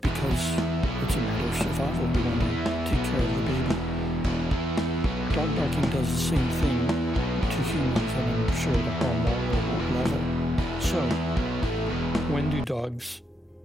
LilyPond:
<<
  \new Staff \with { instrumentName = "Tonewheel organ" } { \time 4/4 \key e \major \tempo 4 = 114 <b e' gis' e''>1~ | <b e' gis' e''>1 | <b e' gis'>1~ | <b e' gis'>2. <e' a' e''>4 |
<b e' gis' e''>1~ | <b e' gis' e''>1 | }
  \new Staff \with { instrumentName = "Overdriven electric guitar" } { \clef bass \time 4/4 \key e \major <e, b, e>8 <e b e'>4 <b, fis b>8 <a, e a>8 <e, b, e>4. | <e, b, e>8 <e b e'>4 <b, fis b>8 <a, e a>8 <e, b, e>4. | <e, b, e>8 <e b e'>4 <b, fis b>8 <a, e a>8 <e, b, e>4. | <e, b, e>8 <e b e'>4 <b, fis b>8 <a, e a>8 <e, b, e>8 <a, e a>4 |
<e, b, e>8 <e b e'>4 <b, fis b>8 <a, e a>8 <e, b, e>4. | <e, b, e>8 <e b e'>4 <b, fis b>8 <a, e a>8 <e, b, e>4. | }
  \new Staff \with { instrumentName = "Overdriven electric guitar" } { \clef bass \time 4/4 \key e \major <e, b, e>8 <e b e'>4 <b, fis b>8 <a, e a>8 <e, b, e>4. | <e, b, e>8 <e b e'>4 <b, fis b>8 <a, e a>8 <e, b, e>4. | <e, b, e>8 <e b e'>4 <b, fis b>8 <a, e a>8 <e, b, e>4. | <e, b, e>8 <e b e'>4 <b, fis b>8 <a, e a>8 <e, b, e>8 <a, e a>4 |
<e, b, e>8 <e b e'>4 <b, fis b>8 <a, e a>8 <e, b, e>4. | <e, b, e>8 <e b e'>4 <b, fis b>8 <a, e a>8 <e, b, e>4. | }
  \new Staff \with { instrumentName = "Fingered electric bass" } { \clef bass \time 4/4 \key e \major e,,8 e,4 b,,8 a,,8 e,,4. | e,,8 e,4 b,,8 a,,8 e,,4. | e,,8 e,4 b,,8 a,,8 e,,4. | e,,8 e,4 b,,8 a,,8 e,,8 a,,4 |
e,,8 e,4 b,,8 a,,8 e,,4. | e,,8 e,4 b,,8 a,,8 e,,4. | }
  \new DrumStaff \with { instrumentName = "Drums" } \drummode { \time 4/4 <hho bd>16 sn16 bd8 <hho sn>8 bd8 <hho bd>4 <hho sn>4 | <hho bd>16 sn16 bd8 <hho sn>8 bd8 <hho bd>4 <hho sn>4 | <cymc bd>8 bd8 <hho sn>8 bd8 <hho bd>4 <hho sn>4 | <hho bd>16 sn16 bd8 <hho sn>8 bd8 <hho bd>4 <hho sn>4 |
<cymc bd>16 sn16 bd8 <hho sn>8 bd8 <hho bd>4 <hho sn>4 | <hho bd>8 bd8 <hho sn>8 bd8 <hho bd>4 <hho sn>4 | }
>>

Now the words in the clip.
because it's a matter of survival. You want to take care of the baby. Dog barking does the same thing to humans, and I'm sure at a hormonal level. So, when do dogs,